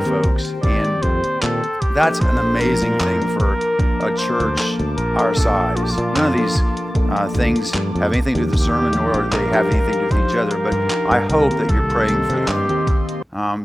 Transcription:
Already playing: flugelhorn A#4, ambient pad C5 G5
0.05 fm electric piano D#3 A#3 C4 G4, closed hi-hat
0.24 kick, closed hi-hat
0.45 closed hi-hat
0.62 fm electric piano D#3 A#3 C4 G4, flugelhorn D5, kick, closed hi-hat
0.84 closed hi-hat
1.02 fretless electric bass F2, flugelhorn C5, kick, closed hi-hat
1.24 muted fretless electric bass stroke, closed hi-hat
1.41 fretless electric bass A#2, fm electric piano D#3 A#3 C4 G4, flugelhorn A4, clap, closed hi-hat
1.64 closed hi-hat
1.81 flugelhorn G4, kick, closed hi-hat
2.02 fm electric piano F3 A#3 D4 A4, closed hi-hat
2.21 fretless electric bass A#1, ambient pad A#3 A5 D6, flugelhorn C5, kick, closed hi-hat
2.60 fm electric piano F3 A#3 D4 A#4, flugelhorn A#4, closed hi-hat
2.82 fretless electric bass A#2, closed hi-hat
3.00 fretless electric bass F2, clap, closed hi-hat
3.20 fm electric piano F3 A#3 D4 A#4, closed hi-hat
3.39 flugelhorn A#4, kick, closed hi-hat
3.61 closed hi-hat
3.78 fm electric piano F3 A#3 D4 A#4, kick, closed hi-hat
4.01 closed hi-hat
4.18 flugelhorn C5, closed hi-hat
4.40 fretless electric bass D2, closed hi-hat
4.58 fm electric piano F3 A#3 D4 A4, clap, closed hi-hat
4.79 fretless electric bass D2, closed hi-hat
4.97 fretless electric bass A#1, flugelhorn A#4, closed hi-hat
5.18 fm electric piano F3 A#3 D4 A4, closed hi-hat
5.36 fretless electric bass A#1, flugelhorn A4, kick, closed hi-hat
5.76 fm electric piano F3 A#3 D4 A4, flugelhorn F4, closed hi-hat
5.83 flugelhorn G4
5.91 flugelhorn F4
5.98 fretless electric bass A#2, closed hi-hat
6.16 fretless electric bass F2, clap, closed hi-hat
6.37 fm electric piano F3 A#3 D4 A4, closed hi-hat
6.56 kick, closed hi-hat
6.77 closed hi-hat
6.94 fm electric piano F3 A#3 D4 A4, kick, closed hi-hat
7.16 closed hi-hat
7.34 fretless electric bass D2, kick, closed hi-hat
7.56 muted fretless electric bass stroke, closed hi-hat
7.74 fretless electric bass G2, fm electric piano F3 A#3 D4 A4, clap, closed hi-hat
7.95 fretless electric bass F2, closed hi-hat
8.13 ambient pad G4 F5, kick, closed hi-hat
8.34 fretless electric bass D#2, fm electric piano F3 D4 D#4 G4, closed hi-hat
8.53 fretless electric bass D#2, flugelhorn G4, kick, closed hi-hat
8.92 fm electric piano F3 D4 D#4 G4, closed hi-hat
9.14 fretless electric bass A#1, closed hi-hat
9.32 fretless electric bass A#1, flugelhorn A#4, clap, closed hi-hat
9.52 fm electric piano F3 D4 D#4 G4, closed hi-hat
9.71 kick, closed hi-hat
9.93 closed hi-hat
10.10 fm electric piano F3 D4 D#4 G4, flugelhorn C5, kick, closed hi-hat
10.32 closed hi-hat
10.44 flugelhorn C5
10.51 flugelhorn A#4, closed hi-hat
10.72 fretless electric bass G2, closed hi-hat
10.89 fm electric piano F3 D4 D#4 G4, clap, closed hi-hat
11.11 fretless electric bass G2, closed hi-hat
11.28 fretless electric bass C2, ambient pad A#3 D#5 C6, flugelhorn A#4, closed hi-hat
11.49 fm electric piano D#3 A#3 C4 G4, closed hi-hat
11.69 fretless electric bass C2, flugelhorn A4, kick, closed hi-hat
11.90 closed hi-hat
12.08 fm electric piano D#3 A#3 C4 G4, closed hi-hat
12.29 fretless electric bass C3, closed hi-hat
12.48 fretless electric bass G2, flugelhorn G4, clap, closed hi-hat
12.69 fm electric piano D#3 A#3 C4 G4, closed hi-hat
12.87 kick, closed hi-hat
13.09 closed hi-hat

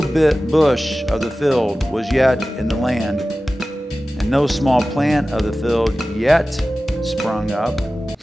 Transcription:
Already playing: tine electric piano A3 E4 F4 B4
0.00 fingered electric bass B1, vibraphone A#4, cross-stick, closed hi-hat, high conga
0.31 fingered electric bass D#2, tine electric piano G3 D4 D#4 A#4, kick, closed hi-hat, high conga
0.49 closed hi-hat
0.61 vibraphone D5, closed hi-hat, muted conga
0.91 closed hi-hat, muted conga
1.08 kick, closed hi-hat
1.21 cross-stick, closed hi-hat, high conga
1.51 fingered electric bass F2, closed hi-hat
1.68 closed hi-hat
1.80 vibraphone F5, kick, closed hi-hat, muted conga
2.10 fingered electric bass D#2, tine electric piano G3 A#3 D#4 G4, vibraphone D#5, kick, closed hi-hat, muted conga
2.18 tine electric piano A4
2.28 closed hi-hat
2.40 muted fingered electric bass stroke, cross-stick, closed hi-hat, high conga
2.59 fingered electric bass D2
2.70 fingered electric bass E2, tine electric piano F#3 D4 E4 B4, vibraphone D5, kick, closed hi-hat, high conga
2.76 tine electric piano G3
2.88 closed hi-hat
3.00 vibraphone D5, closed hi-hat, muted conga
3.18 cross-stick
3.30 vibraphone B4, closed hi-hat, muted conga
3.48 kick, closed hi-hat
3.60 vibraphone B4, cross-stick, closed hi-hat, high conga
3.90 fingered electric bass D2, closed hi-hat
4.08 closed hi-hat
4.20 kick, closed hi-hat, muted conga
4.38 closed hi-hat
4.49 fingered electric bass D2, tine electric piano G3 D4 E4 B4, kick, closed hi-hat, muted conga, low conga
4.67 closed hi-hat
4.78 vibraphone B4, cross-stick, closed hi-hat, high conga
4.98 fingered electric bass A2
5.09 fingered electric bass A1, closed hi-hat, high conga
5.28 closed hi-hat
5.39 fingered electric bass D2, tine electric piano F3 D4 E4 C5, vibraphone A4, kick, closed hi-hat, muted conga
5.69 closed hi-hat, muted conga
5.87 kick, closed hi-hat
5.99 cross-stick, closed hi-hat, high conga
6.29 fingered electric bass C2, closed hi-hat
6.46 closed hi-hat
6.58 vibraphone C5, kick, closed hi-hat, muted conga
6.76 closed hi-hat
6.88 fingered electric bass B1, tine electric piano F3 D4 E4 B4, vibraphone C5, kick, closed hi-hat, muted conga
6.96 tine electric piano C5
7.06 closed hi-hat
7.18 muted fingered electric bass stroke, cross-stick, closed hi-hat, high conga
7.37 fingered electric bass A1
7.48 vibraphone D5, closed hi-hat, high conga
7.66 fingered electric bass D2, closed hi-hat
7.77 fingered electric bass G1, tine electric piano F3 B3 E4 A4, vibraphone E5, kick, closed hi-hat, muted conga
8.08 closed hi-hat, muted conga

